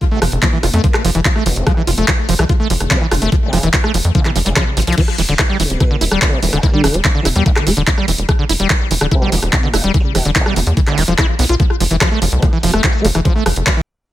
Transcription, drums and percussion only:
0.01 kick loud
0.01 closed hi-hat medium
0.22 cross-stick medium
0.22 open hi-hat loud
0.32 closed hi-hat medium
0.42 kick loud
0.42 clap loud
0.42 closed hi-hat medium
0.63 cross-stick soft
0.63 open hi-hat loud
0.74 closed hi-hat medium
0.84 kick loud
0.84 closed hi-hat medium
0.94 cross-stick medium
0.94 clap soft
1.05 open hi-hat loud
1.15 closed hi-hat medium
1.25 kick loud
1.25 clap loud
1.25 closed hi-hat medium
1.36 cross-stick soft
1.46 open hi-hat loud
1.56 closed hi-hat medium
1.67 kick loud
1.67 cross-stick medium
1.67 closed hi-hat medium
1.87 open hi-hat loud
1.98 closed hi-hat medium
2.08 kick loud
2.08 cross-stick soft
2.08 clap loud
2.08 closed hi-hat medium
2.29 open hi-hat loud
2.39 cross-stick medium
2.39 closed hi-hat medium
2.49 kick loud
2.49 closed hi-hat medium
2.70 open hi-hat loud
2.80 cross-stick soft
2.80 closed hi-hat medium
2.91 kick loud
2.91 clap loud
2.91 closed hi-hat medium
3.11 cross-stick medium
3.11 open hi-hat loud
3.22 closed hi-hat medium
3.32 kick loud
3.32 closed hi-hat medium
3.53 cross-stick soft
3.53 open hi-hat loud
3.63 closed hi-hat medium
3.74 kick loud
3.74 clap loud
3.74 closed hi-hat medium
3.84 cross-stick medium
3.94 open hi-hat loud
4.05 closed hi-hat medium
4.15 kick loud
4.15 closed hi-hat medium
4.25 cross-stick soft
4.25 clap soft
4.36 open hi-hat loud
4.46 closed hi-hat medium
4.56 kick loud
4.56 cross-stick medium
4.56 clap loud
4.56 closed hi-hat medium
4.77 closed hi-hat medium
4.77 open hi-hat loud
4.82 closed hi-hat medium
4.87 closed hi-hat medium
4.92 closed hi-hat medium
4.98 kick loud
4.98 closed hi-hat medium
4.98 crash medium
5.08 cross-stick soft
5.18 open hi-hat loud
5.29 closed hi-hat medium
5.39 kick loud
5.39 cross-stick medium
5.39 clap loud
5.39 closed hi-hat medium
5.60 open hi-hat loud
5.70 closed hi-hat medium
5.80 kick loud
5.80 cross-stick soft
5.80 closed hi-hat medium
6.01 open hi-hat loud
6.11 cross-stick medium
6.11 closed hi-hat medium
6.22 kick loud
6.22 clap loud
6.22 closed hi-hat medium
6.43 open hi-hat loud
6.53 cross-stick soft
6.53 closed hi-hat medium
6.63 kick loud
6.63 closed hi-hat medium
6.84 cross-stick medium
6.84 open hi-hat loud
6.94 closed hi-hat medium
7.05 kick loud
7.05 clap loud
7.05 closed hi-hat medium
7.25 cross-stick soft
7.25 open hi-hat loud
7.36 closed hi-hat medium
7.46 kick loud
7.46 closed hi-hat medium
7.56 cross-stick medium
7.56 clap soft
7.67 open hi-hat loud
7.77 closed hi-hat medium
7.87 kick loud
7.87 clap loud
7.87 closed hi-hat medium
7.98 cross-stick soft
8.08 open hi-hat loud
8.18 closed hi-hat medium
8.29 kick loud
8.29 cross-stick medium
8.29 closed hi-hat medium
8.49 open hi-hat loud
8.60 closed hi-hat medium
8.70 kick loud
8.70 cross-stick soft
8.70 clap loud
8.70 closed hi-hat medium
8.91 open hi-hat loud
9.01 cross-stick medium
9.01 closed hi-hat medium
9.11 kick loud
9.11 closed hi-hat medium
9.32 open hi-hat loud
9.43 cross-stick soft
9.43 closed hi-hat medium
9.53 kick loud
9.53 clap loud
9.53 closed hi-hat medium
9.74 cross-stick medium
9.74 open hi-hat loud
9.84 closed hi-hat medium
9.94 kick loud
9.94 closed hi-hat medium
10.15 cross-stick soft
10.15 open hi-hat loud
10.25 closed hi-hat medium
10.36 kick loud
10.36 clap loud
10.36 closed hi-hat medium
10.46 cross-stick medium
10.56 open hi-hat loud
10.67 closed hi-hat medium
10.77 kick loud
10.77 closed hi-hat medium
10.87 cross-stick soft
10.87 clap soft
10.98 open hi-hat loud
11.08 closed hi-hat medium
11.18 kick loud
11.18 cross-stick medium
11.18 clap loud
11.18 closed hi-hat medium
11.39 open hi-hat loud
11.49 closed hi-hat medium
11.60 kick loud
11.60 closed hi-hat medium
11.70 cross-stick soft
11.80 open hi-hat loud
11.91 closed hi-hat medium
12.01 kick loud
12.01 cross-stick medium
12.01 clap loud
12.01 closed hi-hat medium
12.22 open hi-hat loud
12.32 closed hi-hat medium
12.43 kick loud
12.43 cross-stick soft
12.43 closed hi-hat medium
12.63 open hi-hat loud
12.74 cross-stick medium
12.74 closed hi-hat medium
12.84 kick loud
12.84 clap loud
12.84 closed hi-hat medium
13.05 open hi-hat loud
13.15 cross-stick soft
13.15 closed hi-hat medium
13.25 kick loud
13.25 closed hi-hat medium
13.46 cross-stick medium
13.46 open hi-hat loud
13.56 closed hi-hat medium
13.67 kick loud
13.67 clap loud
13.67 closed hi-hat medium

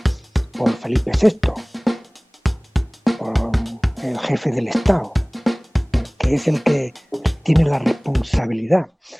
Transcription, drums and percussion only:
0.05 kick loud
0.05 closed hi-hat loud
0.24 closed hi-hat soft
0.35 kick medium
0.35 closed hi-hat medium
0.53 snare soft
0.53 closed hi-hat medium
0.66 snare loud
0.84 closed hi-hat soft
0.95 kick medium
0.95 closed hi-hat medium
1.14 kick medium
1.14 closed hi-hat medium
1.25 closed hi-hat medium
1.43 kick loud
1.43 closed hi-hat soft
1.56 snare soft
1.56 open hi-hat medium
1.74 snare soft
1.74 closed hi-hat medium
1.87 snare loud
2.04 closed hi-hat soft
2.15 closed hi-hat medium
2.34 closed hi-hat soft
2.46 kick loud
2.46 closed hi-hat loud
2.64 closed hi-hat soft
2.76 kick medium
2.76 closed hi-hat medium
2.93 closed hi-hat medium
3.07 snare medium
3.24 closed hi-hat soft
3.35 kick medium
3.35 closed hi-hat medium
3.54 kick medium
3.54 snare soft
3.54 closed hi-hat soft
3.66 closed hi-hat medium
3.84 kick medium
3.84 closed hi-hat soft
3.96 snare soft
3.96 open hi-hat medium
4.15 closed hi-hat medium
4.75 snare medium
4.86 kick loud
4.86 closed hi-hat loud
5.04 closed hi-hat soft
5.15 kick medium
5.15 closed hi-hat medium
5.33 snare soft
5.33 closed hi-hat soft
5.46 snare loud
5.64 closed hi-hat soft
5.75 kick medium
5.75 closed hi-hat medium
5.93 kick loud
5.93 snare soft
5.93 closed hi-hat medium
6.05 closed hi-hat medium
6.24 kick medium
6.24 closed hi-hat soft
6.36 snare soft
6.36 open hi-hat medium
6.54 snare soft
6.54 closed hi-hat medium
6.67 snare loud
6.95 closed hi-hat medium
7.14 closed hi-hat medium
7.26 kick loud
7.26 closed hi-hat loud
7.56 kick medium
7.56 closed hi-hat medium
7.73 closed hi-hat medium
7.86 snare medium
8.04 closed hi-hat soft
8.15 kick medium
8.15 closed hi-hat medium
8.33 kick loud
8.33 snare soft
8.33 closed hi-hat soft

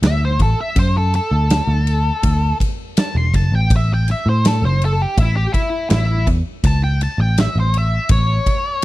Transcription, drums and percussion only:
0.03 snare loud
0.03 ride medium
0.39 kick medium
0.39 ride medium
0.76 kick loud
0.76 ride medium
1.14 ride medium
1.50 snare loud
1.50 ride medium
1.87 ride medium
2.23 kick loud
2.23 ride medium
2.60 kick medium
2.60 ride medium
2.97 snare loud
2.97 ride medium
3.34 kick medium
3.34 ride medium
3.70 kick loud
3.70 ride medium
4.08 snare soft
4.08 ride medium
4.45 snare loud
4.45 ride medium
4.82 ride medium
5.18 kick loud
5.18 ride medium
5.54 kick medium
5.54 ride medium
5.90 snare loud
5.90 ride medium
6.27 kick medium
6.27 ride medium
6.64 kick loud
6.64 ride medium
7.01 ride medium
7.38 snare loud
7.38 ride medium
7.74 ride medium
8.09 kick loud
8.09 ride medium
8.46 kick medium
8.46 ride medium

